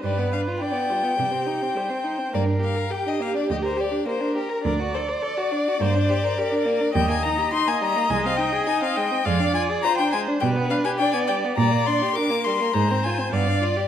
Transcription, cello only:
X:1
M:4/4
L:1/8
Q:1/4=104
K:Gphr
V:1 name="Cello" clef=bass
G,,2 z2 C,2 z2 | G,,2 z2 D,,2 z2 | D,,2 z2 G,,2 z2 | E,,2 z2 C,,2 z2 |
F,,2 z2 =B,,2 z2 | B,,2 z2 A,,2 G,,2 |]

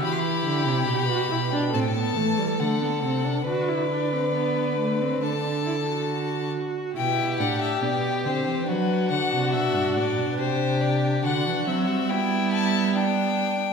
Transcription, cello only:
X:1
M:4/4
L:1/16
Q:1/4=70
K:G
V:1 name="Cello" clef=bass
E,2 D, C, B,,2 B,,2 A,,2 E,2 D,2 C,2 | D,8 D,6 z2 | B,,2 A,,2 B,,2 D, E, F,2 D, C, B,, G,, A,, B,, | C,4 D, E, F, G,8- G, |]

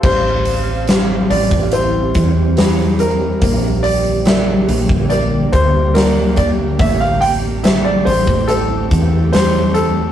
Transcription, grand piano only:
X:1
M:4/4
L:1/16
Q:1/4=71
K:Aphr
V:1 name="Grand piano"
c6 d2 c6 B2- | B2 d2 e4 d2 c2 B2 d2 | e f g2 e d c2 A4 c2 A2 |]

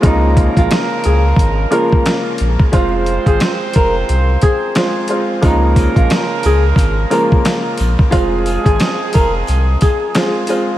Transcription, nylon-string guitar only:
X:1
M:4/4
L:1/16
Q:"Swing 16ths" 1/4=89
K:Db
V:1 name="Nylon-string guitar"
E3 F z2 A z3 B6 | F3 A z2 B z3 A3 z3 | E3 F z2 A z3 B6 | F3 A z2 B z3 A3 z3 |]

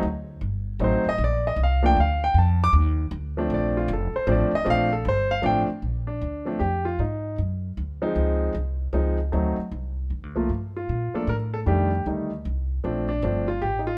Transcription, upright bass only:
X:1
M:3/4
L:1/8
Q:"Swing" 1/4=154
K:Bb
V:1 name="Upright bass" clef=bass
D,,2 G,,,2 (3A,,, ^F,,, D,,, | B,,,2 C,,2 D,,2 | F,,2 E,,2 D,,2 | B,,,2 F,,, z (3A,,, F,,, D,,, |
B,,,2 G,,,2 A,,, z | B,,,2 D,,2 F,,2 | _A,,2 _G,,2 D,,2 | _D,,2 C,,2 D,,2 |
D,, z C,,2 (3E,, D,, C,, | G,,2 B,, z A,,2 | F,,2 D,,2 C,,2 | B,,,2 G,,,2 A,,,2 |]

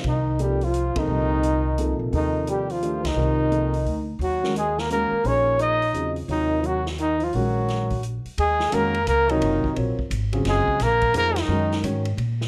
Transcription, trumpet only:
X:1
M:3/4
L:1/8
Q:"Swing" 1/4=173
K:Eblyd
V:1 name="Trumpet"
E2 G F2 E- | E4- E z | E2 G F2 E- | E4- E z |
_G2 _A B B2 | _d2 e3 z | E2 _G z E F | _G4 z2 |
[K:Ebdor] A2 B2 B E- | E2 z4 | A2 B2 B E- | E2 z4 |]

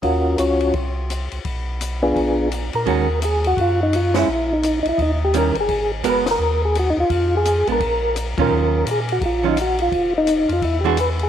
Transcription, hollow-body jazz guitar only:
X:1
M:4/4
L:1/8
Q:"Swing" 1/4=170
K:Ebm
V:1 name="Hollow-body jazz guitar"
z8 | z8 | [E,A,DG] z6 [A,D_F] | z6 [E,=G,D_F] z |
z2 [A,CGB] z4 z | z3 [A,C=D] z3 [E,G,_DF]- | [E,G,DF]2 z3 [E,G,DF] z2 | z4 z [=E,^G,=D^F] z2 |]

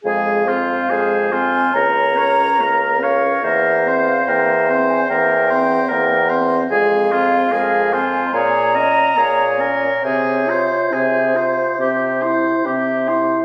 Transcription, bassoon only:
X:1
M:4/4
L:1/8
Q:1/4=71
K:Fm
V:1 name="Bassoon" clef=bass
F,,2 F,,2 D,,2 D,,2 | =E,,2 E,,2 E,,2 E,,2 | F,,2 F,,2 B,,2 B,,2 | C,2 C,2 C,2 C,2 |]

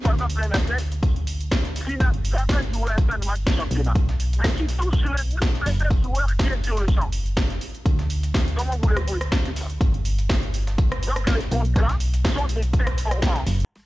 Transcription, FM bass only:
X:1
M:4/4
L:1/8
Q:"Swing 16ths" 1/4=123
K:D
V:1 name="FM bass" clef=bass
D,,8 | G,,,6- G,,, B,,,- | B,,,6- B,,, F,,,- | F,,,6- F,,, z |
D,,8 | G,,,6- G,,, B,,,- | B,,,6- B,,, F,,, |]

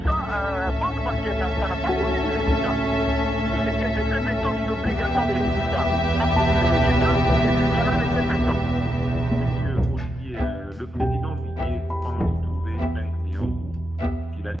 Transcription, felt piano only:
X:1
M:4/4
L:1/8
Q:1/4=99
K:Emix
V:1 name="Felt piano"
z3 e3 [Ff]2- | [Ff]4 z2 e2- | e =g4 a3- | a3 z4 z |
z4 [=G=g]3 b- | b4- b z3 |]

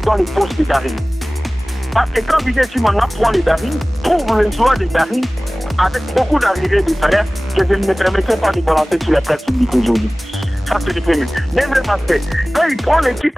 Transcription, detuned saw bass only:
X:1
M:4/4
L:1/16
Q:"Swing 16ths" 1/4=127
K:Em
V:1 name="Detuned saw bass" clef=bass
G,,,2 C,,2 E,,2 C,,2 z2 D,,2 C,,4 | E,,,3 z4 E,,3 F,,,2 E,,,2 D,,2- | D,,2 z4 E,,,3 z6 z | D,,3 z4 D,,3 E,,,2 D,,2 C,,2- |
C,,2 z12 z2 | G,,,3 z4 G,,3 A,,,2 G,,,2 D,,2- | D,,2 z4 G,,,3 z6 z |]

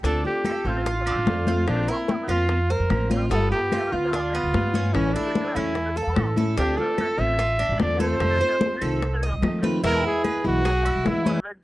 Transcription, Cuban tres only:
X:1
M:4/4
L:1/8
Q:1/4=147
K:Dm
V:1 name="Cuban tres"
D2 A2 F D2 F- | F B2 F2 c2 F | =B,2 F2 D B,2 ^C- | ^C E2 C2 A2 A |
D2 A2 F D2 A- | A c2 A2 _e2 =B | E2 =B2 ^G E2 ^C |]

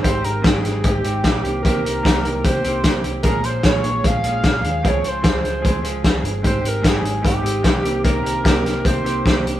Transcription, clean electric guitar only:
X:1
M:4/4
L:1/8
Q:1/4=150
K:Ab
V:1 name="Clean electric guitar"
[A,CEG] [CEG] [A,CEG] [CEG] [A,CEG] [A,CEG] [A,CEG] [C,E,B,CG] | [C,E,B,CG] [B,CG] [C,E,B,CG] [B,CG] [E,B,CG] [C,E,B,CG] [E,B,CG] [B,CG] | [B,,F,A,DA] [A,DA] [B,,F,A,DA] [A,DA] [F,A,DA] [B,,F,A,DA] [F,A,DA] [A,DA] | [D,F,A,CA] [A,CA] [D,F,A,CA] [A,CA] [F,A,CA] [D,F,A,CA] [F,A,CA] [A,CA] |
[A,CEG] [CEG] [A,CEG] [CEG] [A,CEG] [A,CEG] [A,CEG] [C,E,B,CG] | [C,E,B,CG] [B,CG] [C,E,B,CG] [B,CG] [E,B,CG] [C,E,B,CG] [E,B,CG] [B,CG] |]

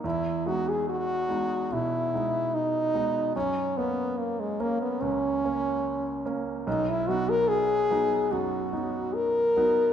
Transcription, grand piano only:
X:1
M:4/4
L:1/8
Q:1/4=72
K:F#mix
V:1 name="Grand piano"
E,, [G,B,D]2 [G,B,D] B,, [G,B,D]2 [G,B,D] | F,, [A,C]2 [A,C] C,, [A,C]2 [A,C] | B,,, [F,B,D]2 [F,B,D] F,, [F,B,D]2 [F,B,D] |]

